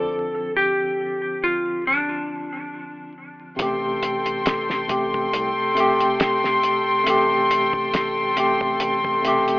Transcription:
Already playing: D2 D3 F3 C4 A4
0.57 G4
1.44 F4
1.87 D4
3.56 A1 C3 A3 A4 G5 C6, kick, closed hi-hat
3.62 G4
4.03 closed hi-hat
4.26 closed hi-hat
4.46 snare, closed hi-hat
4.70 snare
4.88 C3 A3 G4, kick, closed hi-hat
5.14 kick
5.33 C2, closed hi-hat
5.74 C3 A3, closed hi-hat
5.80 G4
6.00 closed hi-hat
6.20 snare, closed hi-hat
6.44 snare
6.63 closed hi-hat
7.04 A1 C3 A3, closed hi-hat
7.10 G4
7.51 closed hi-hat
7.73 kick
7.94 snare, closed hi-hat
8.36 C3 A3 G4, closed hi-hat
8.61 kick
8.80 A1, closed hi-hat
9.04 kick
9.22 C3 A3, closed hi-hat
9.27 G4
9.48 closed hi-hat

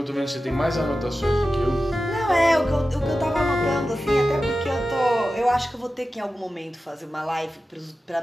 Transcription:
0.15 C#4
0.47 A#1 E4
0.51 G#2 F4
0.74 F3 A#3 D#4 G#4 C5
1.22 F1 C3 G#4
1.43 A#2 G4
1.92 A#1 G#2 F4
2.29 F2 C#4
2.51 F2 C4, muted upright bass stroke
2.65 F1
2.99 A1 F2 G3 C4 C#4 F4 A#4 C#5
3.35 A#1 G#2 F4
3.60 D#3 G#3 C#4 G4 A#4
4.06 C#2 C3 G#4
4.30 G3 C4 F4 A#4 C#5
4.40 F2 C3 C#3 A#4
4.65 C#3 A#4
4.79 A#1
5.15 G3 F4 A#4 C5 C#5
5.37 muted upright bass stroke
5.51 F1
6.09 A1

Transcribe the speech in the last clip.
eu tô vendo que você tem mais anotações do que eu, Não, é, o que, eu, o que eu tava anotando, assim, até porque eu tô. Eu acho que eu vou ter que em algum momento fazer uma live pra